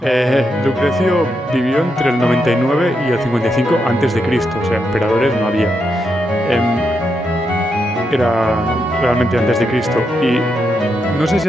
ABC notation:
X:1
M:12/8
L:1/16
Q:3/8=84
K:B
V:1 name="Recorder"
d2 c2 B2 d2 c2 B2 d2 e2 f2 d2 c2 B2 | e2 d2 c2 B4 A2 G2 A2 B2 c2 d2 e2 | ^e2 d2 c2 e2 d2 c2 =e2 f2 g2 e2 d2 c2 | f2 e2 d2 c4 B2 A2 B2 c2 d2 e2 f e |]
V:2 name="Violin"
G6 F6 F12 | G16- G2 A6 | G12 G6 F6- | F6 G6 F6 B6 |]
V:3 name="Lute"
z6 [FB]6 z6 [F=A]6 | z6 [B,EG]6 G,6 [B,EG]6 | z6 [CG]6 z6 [CF]6 | z6 [B,DF]6 B,6 [B,DF]6 |]
V:4 name="Lute" clef=bass
B,,2 A,,2 G,,2 F,,2 G,,2 A,,2 B,,2 C,2 D,2 E,2 D,2 C,2 | B,,2 C,2 B,,2 A,,2 G,,2 F,,2 E,,2 F,,2 G,,2 A,,2 G,,2 F,,2 | ^E,,2 F,,2 G,,2 F,,2 D,,2 E,,2 =E,,2 F,,2 G,,2 A,,2 F,,2 E,,2 | D,,2 E,,2 F,,2 G,,2 A,,2 B,,2 D,2 B,,2 A,,2 G,,2 F,,2 E,,2 |]
V:5 name="Cello" clef=bass
B,,2 A,,2 G,,2 F,,2 G,,2 A,,2 B,,2 C,2 D,2 E,2 D,2 C,2 | B,,2 C,2 B,,2 A,,2 G,,2 F,,2 E,,2 F,,2 G,,2 A,,2 G,,2 F,,2 | ^E,,2 F,,2 G,,2 F,,2 D,,2 E,,2 =E,,2 F,,2 G,,2 A,,2 F,,2 E,,2 | D,,2 E,,2 F,,2 G,,2 A,,2 B,,2 D,2 B,,2 A,,2 G,,2 F,,2 E,,2 |]